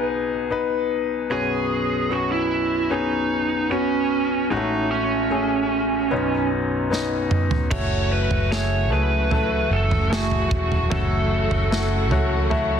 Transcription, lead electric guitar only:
1.32 2.14 G#4 medium
2.12 2.31 F#4 medium
2.32 2.93 E4 medium
2.91 3.71 D#4 medium
3.72 4.51 C#4 medium
4.51 4.91 D#4 medium
4.91 6.47 C#4 medium
7.72 8.12 C#5 medium
8.12 8.52 B4 medium
8.52 8.92 C#5 medium
8.92 9.74 B4 medium
9.73 10.13 A4 medium
10.14 10.92 F#4 medium
10.92 12.48 A4 medium

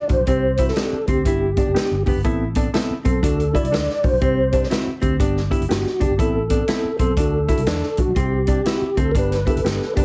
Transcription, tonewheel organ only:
0.11 0.27 C5 medium
0.28 0.69 C5 medium
0.69 1.06 A4 medium
1.09 2.03 G4 medium
3.07 3.56 A4 medium
3.55 4.05 D5 loud
4.04 4.67 C5 loud
5.72 6.03 F#4 medium
6.02 6.18 G4 medium
6.21 6.97 A4 medium
7.01 8.02 A4 medium
8.00 8.16 F#4 medium
8.18 9.00 G4 medium
8.99 9.11 A4 medium
9.12 9.16 A#4 medium
9.19 9.94 B4 loud
9.50 9.94 A4 medium
9.99 10.05 B4 medium

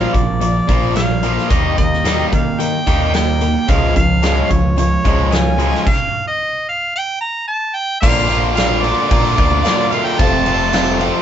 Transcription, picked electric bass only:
0.14 0.59 A#1 medium
0.69 1.37 A#1 medium
1.51 1.73 D#2 medium
1.79 2.24 D#2 medium
2.33 2.78 D#3 medium
2.87 3.55 D#2 medium
3.69 3.91 C#2 medium
3.96 4.41 C#2 medium
4.51 4.96 C#2 medium
5.05 5.73 C#2 medium
8.03 8.92 A#1 medium
9.11 9.34 A#2 medium
9.38 9.61 D2 medium
10.19 11.09 F1 medium

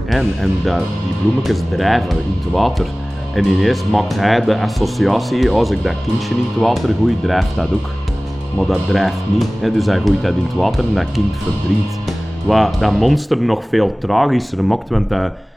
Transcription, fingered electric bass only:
0.12 0.75 C#2 loud
0.78 1.41 G#2 medium
1.44 2.07 E2 loud
2.11 2.73 C#2 medium
2.77 3.40 C#2 loud
3.44 4.06 F#2 loud
4.10 4.72 A2 loud
4.76 5.39 B2 medium
5.43 6.05 C#2 loud
6.08 6.71 G#2 loud
6.75 7.38 E2 loud
7.42 8.04 C#2 medium
8.08 8.71 C#2 loud
8.73 9.36 F#2 loud
9.41 10.03 A2 medium
10.07 10.70 B2 medium
10.74 11.37 C#2 loud
11.41 12.03 G#2 loud
12.07 12.69 E2 medium
12.74 13.16 C#2 loud

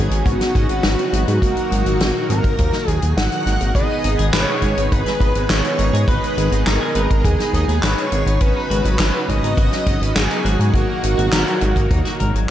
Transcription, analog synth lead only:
0.00 0.25 G#4 medium
0.26 1.38 F#4 loud
1.43 2.26 F#4 loud
2.30 2.90 A#4 loud
2.90 3.13 G#4 loud
3.17 3.71 F#5 loud
3.75 4.29 D#5 loud
4.33 4.93 C#5 loud
4.92 5.50 B4 loud
5.50 6.04 C#5 loud
6.08 6.68 B4 loud
6.67 7.24 A#4 loud
7.25 7.85 G#4 loud
7.83 8.43 C#5 loud
8.41 9.30 B4 loud
9.29 10.16 D#5 loud
10.16 10.70 G#4 medium
10.74 12.45 F#4 loud

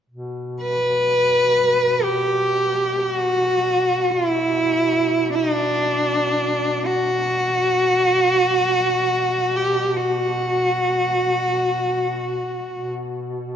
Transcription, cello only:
0.62 2.05 B4 medium
2.04 3.00 G4 medium
3.00 3.12 G4 medium
3.12 4.11 F#4 medium
4.10 4.29 F4 medium
4.29 5.34 E4 medium
5.35 5.53 D#4 medium
5.53 6.87 D4 medium
6.86 9.58 F#4 medium
9.56 9.97 G4 medium
9.96 12.88 F#4 medium

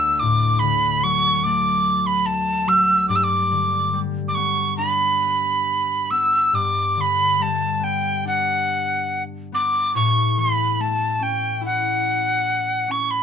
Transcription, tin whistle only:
0.00 0.21 E6 medium
0.20 0.61 D6 medium
0.59 1.05 B5 medium
1.04 1.45 C#6 medium
1.44 2.08 D6 medium
2.07 2.28 B5 medium
2.26 2.70 A5 medium
2.68 3.09 E6 medium
3.09 3.17 D6 medium
3.16 3.25 E6 medium
3.24 4.00 D6 medium
4.28 4.36 D6 medium
4.35 4.77 C#6 medium
4.77 6.12 B5 medium
6.11 6.56 E6 medium
6.55 7.02 D6 medium
7.01 7.44 B5 medium
7.42 7.85 A5 medium
7.84 8.25 G5 medium
8.27 9.23 F#5 medium
9.54 9.93 D6 medium
9.95 10.41 C#6 medium
10.39 10.82 B5 medium
10.81 11.24 A5 medium
11.23 11.63 G5 medium
11.66 12.93 F#5 medium
12.91 13.12 C#6 medium
13.11 13.23 B5 medium

